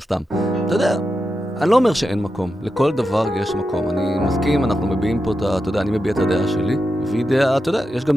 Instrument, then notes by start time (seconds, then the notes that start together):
grand piano
0.30 G#2 F#3 G#3
0.35 B3
2.76 B4
3.00 A#4
3.25 G#4
3.49 F#4
3.73 D#4
3.97 C#4
4.18 D#2 C#3 F#3
4.23 F4
6.16 G#2 D#3 C4 F#4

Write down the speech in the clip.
סתם. אתה יודע, אני לא אומר שאין מקום, לכל דבר יש מקום. אני מסכים, אנחנו מביעים פה את ה... אתה יודע, אני מביע את הדעה שלי, והיא דעה, אתה יודע, יש גם